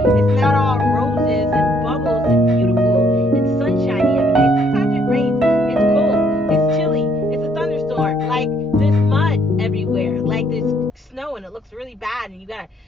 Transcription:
0.05 G#2 B4
0.42 D#3 G#5
0.80 B3 G#5
1.17 D#4 D#5
1.53 D#3 G#5
1.89 D#4
2.06 E5
2.24 A#2 D#5
2.61 F#3
2.77 D#5
2.94 A#3 C#5
3.32 C#4
3.67 F#3
4.00 C#4 E5
4.18 D#5
4.35 C#3 F#5
4.73 G#3
5.07 B3
5.42 E4 E5
5.76 G#3 D#5
6.13 E4 E5
6.49 D#3 D#5
6.86 A#3
7.22 G#4
7.60 A#4
7.97 D#3 G5
8.35 A#3
8.73 G#2
9.12 D#3
9.49 F#3
9.87 B3
10.24 D#3
10.62 B3

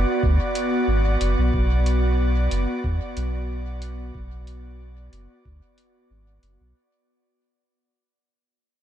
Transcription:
Already playing: B3 F#4 D5
0.23 D2, kick
0.55 closed hi-hat
0.88 G#1
1.21 F#1, closed hi-hat
1.38 B1
1.54 B1, kick
1.86 closed hi-hat
2.51 F#1, closed hi-hat
2.84 E2, kick
3.16 B1, closed hi-hat
3.82 closed hi-hat
4.15 B1, kick
4.47 closed hi-hat
5.12 F#1, closed hi-hat
5.45 D2, kick
5.78 closed hi-hat
6.10 G#1
6.43 F#1, closed hi-hat
6.60 B1

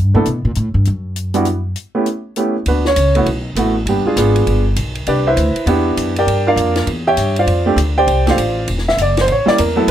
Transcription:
Already playing: G2
0.14 A#2 A3 B3 D4 E4 A4
0.25 B2, closed hi-hat
0.45 A#2
0.55 A2, closed hi-hat
0.74 G2
0.85 F#2, closed hi-hat
1.16 closed hi-hat
1.34 G3 B3 D4 E4 F#4, closed hi-hat
1.45 closed hi-hat
1.76 closed hi-hat
1.95 A3 B3 C#4 E4 G4
2.06 closed hi-hat
2.36 A3 B3 C#4 E4 G4, closed hi-hat
2.66 D2 B3 D4 F#4 B4, ride
2.85 C#4 C#5, snare
2.96 C#2, hi-hat pedal, ride
3.15 A3 B3 E4 F#4, ride
3.26 B1, ride
3.55 A1 A3 B3 E4 F#4, hi-hat pedal, ride
3.86 G1 G3 B3 D4 G4, ride
4.06 G#3 D4 F4 G#4, muted upright bass stroke
4.16 G#1 B3 D4 F4 G#4, hi-hat pedal, ride
4.36 ride
4.47 G1, ride
4.76 B1, hi-hat pedal, ride
4.95 ride
5.07 C2 D4 G4 B4 D5, ride
5.27 E4 B4 C5 E5
5.37 D2, hi-hat pedal, ride
5.56 muted upright bass stroke, ride
5.66 E2 B3 D4 E4 G4, ride
5.97 F#2, hi-hat pedal, ride
6.16 G4 A#4 D5 G5, ride
6.27 G2, ride
6.47 A#3 D4 F4 A#4 D5 F5
6.56 F2, hi-hat pedal, ride
6.76 snare, ride
6.87 E2, ride
7.07 G4 C#5 E5 G5
7.17 G2, hi-hat pedal, ride
7.36 F4 C5 D5 F5, ride
7.47 F2, ride
7.66 A3 C4 D4 G4
7.76 D2, hi-hat pedal, ride
7.98 G4 C5 D5 G5
8.07 C2, ride
8.26 A3 C4 D4 F4 G4 D5, snare, ride
8.31 C5 F5
8.37 A1, hi-hat pedal, ride
8.68 E1, ride
8.78 snare
8.88 E5, snare
8.97 F#1, hi-hat pedal, ride
9.02 D5
9.17 C5, snare, ride
9.27 A1 C5, ride
9.32 C#5
9.46 G3 A#3 C#4 E4 D5, muted upright bass stroke, snare
9.58 E2 A#4, hi-hat pedal, ride
9.76 F#3 A3 B3 E4 A4

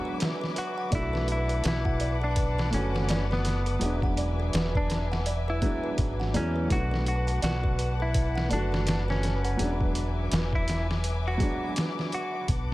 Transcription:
Already playing: F#3 G#3 B3 D4 F#4 B4 E5 G#5 D6
0.05 B4
0.20 B4, snare, closed hi-hat
0.41 B4, snare
0.56 F#4 B4, closed hi-hat
0.78 F#5
0.90 B1 A3 D4 D5 F#5 A5, kick, closed hi-hat
0.95 E4 F#4
1.13 B4, snare
1.28 E4 B4, closed hi-hat
1.49 B4, closed hi-hat
1.64 B1 B4, snare, closed hi-hat
1.68 E4
1.85 F#5, kick
2.00 D5, closed hi-hat
2.22 D4 B4
2.36 B4, kick, closed hi-hat
2.59 B4, snare
2.70 F#1 D3 A3 C#4 B4, closed hi-hat
2.75 F#4
2.95 F#5, snare
3.09 D5, snare, closed hi-hat
3.31 B3 B4, snare
3.45 B4, snare, closed hi-hat
3.66 B4, closed hi-hat
3.79 E1 F#3 G#3 B3 B4 E5 G#5, closed hi-hat
3.85 D4
4.02 F#5, kick
4.17 D5, closed hi-hat
4.40 B4
4.53 E1 B4, snare, closed hi-hat
4.75 D4 B4, kick
4.90 B4, snare, closed hi-hat
5.12 F#5, snare
5.26 D5, closed hi-hat
5.48 E4 B4
5.62 F#3 G#3 B3 D4 B4, kick, closed hi-hat
5.84 B4
5.98 G#1 B4, kick, closed hi-hat
6.20 F#5, snare
6.34 E2 F#3 G#3 B3 C#4 E4 D5, closed hi-hat
6.56 B4
6.68 B1 A3 D4 B4 F#5 A5, kick, closed hi-hat
6.72 F#4
6.91 B4, snare
7.06 F#4 B4, closed hi-hat
7.27 F#5, closed hi-hat
7.42 B1 F#4 D5, snare, closed hi-hat
7.64 B4, kick
7.79 B4, closed hi-hat
8.00 E4 B4
8.14 B4, kick, closed hi-hat
8.35 F#5, snare
8.49 F#1 A3 D5, closed hi-hat
8.53 D3 D4 F#4
8.72 B4, snare
8.86 B4, snare, closed hi-hat
9.08 C#4 B4, snare
9.23 B4, snare, closed hi-hat
9.45 F#5, closed hi-hat
9.57 E1 F#3 G#3 B3 E5 G#5 D6, closed hi-hat
9.63 D4
9.81 kick
9.95 closed hi-hat
10.32 E1, snare, closed hi-hat
10.53 E4, kick
10.68 snare, closed hi-hat
10.91 snare
11.04 closed hi-hat
11.28 F#4
11.38 F#3 G#3 B3, kick, closed hi-hat
11.43 D4
11.76 snare, closed hi-hat
11.99 snare
12.12 F#4, closed hi-hat
12.48 B1 F#5 A5, kick, closed hi-hat

